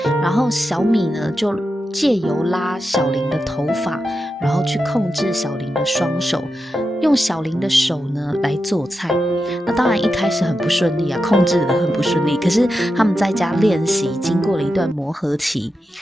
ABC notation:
X:1
M:4/4
L:1/16
Q:1/4=82
K:F
V:1 name="Grand piano"
B16 | c2 d2 e2 g2 f2 e2 d3 c | d4 c8 z4 | c3 B c d e2 d3 B c B c2 |
B16 |]
V:2 name="Grand piano"
D,4 [G,B,F]4 G,4 [G,B,F]4 | C,4 [B,E]4 D,4 [A,F]4 | C,4 [A,F]4 C,4 [G,G]4 | F, F F, A, F, F F, A, F, F F, A, F, F F, A, |
F, D G, B, F, D G, B, E, G G, C E, G G, C |]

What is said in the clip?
然后小米呢就借由拉小林的头发，然后去控制小林的双手，用小林的手呢来做菜。那当然一开始很不顺利啊，控制的很不顺利。可是他们在家练习，经过了一段磨合期，